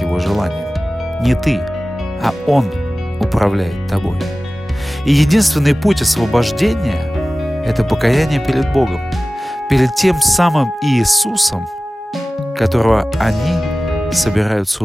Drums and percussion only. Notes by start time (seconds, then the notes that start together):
0.26 snare
0.75 kick, floor tom
1.25 kick, floor tom
2.00 floor tom
2.24 snare
2.73 floor tom
3.22 kick, floor tom
4.21 snare
4.69 kick, floor tom
5.18 kick, floor tom
5.92 floor tom
6.16 snare
6.65 floor tom
7.14 floor tom
8.13 snare
8.62 kick, floor tom
9.12 kick, snare
12.13 snare
12.38 high tom
12.63 mid tom
12.88 floor tom
13.13 kick, floor tom, crash
13.88 floor tom
14.12 snare, tambourine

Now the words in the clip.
его желаниям. Не ты, а он управляет тобой. И единственный путь освобождения это покаяние перед Богом, перед тем самым Иисусом, которого они собираются